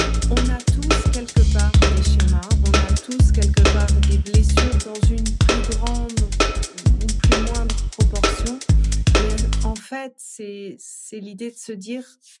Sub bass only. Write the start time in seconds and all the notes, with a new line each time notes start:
Already playing: A1
0.22 A1
0.68 A1
1.06 A1
1.36 C#2
1.74 C#2
2.05 C#2
2.51 C#2
2.89 C#2
3.20 C#2
3.58 C#2
3.88 C#2
4.34 C#2
4.72 C#2
5.03 F#1
5.41 F#1
5.72 F#1
6.17 F#1
6.55 F#1
6.86 F#1
7.24 F#1
7.55 F#1
8.01 F#1
8.38 F#1
8.69 G#1
9.07 G#1
9.38 G#1